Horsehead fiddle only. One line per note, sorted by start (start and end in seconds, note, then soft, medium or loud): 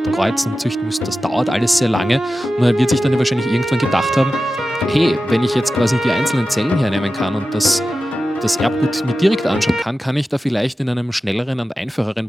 0.07 0.31 F4 loud
0.30 0.56 C#4 medium
0.55 1.02 D#4 medium
1.00 1.24 F4 medium
1.24 1.50 D#4 medium
1.49 1.96 F4 medium
1.96 2.44 F4 medium
2.43 3.39 G#4 medium
3.38 3.85 A#4 medium
3.83 4.31 C#5 loud
4.32 4.59 C#5 medium
4.58 4.85 A#4 medium
4.83 5.26 G#4 medium
5.27 5.69 G#4 medium
5.67 5.75 C#5 medium
5.73 6.69 A#4 loud
6.87 6.99 D#4 medium
6.97 7.45 C#4 medium
7.44 7.67 D#4 medium
7.66 7.93 F4 loud
7.92 8.17 C#4 medium
8.16 8.39 D#4 medium
8.37 8.61 F4 medium
8.63 9.06 D#4 medium
9.09 9.33 D#4 medium
9.31 9.58 F4 medium
9.56 9.82 A#4 loud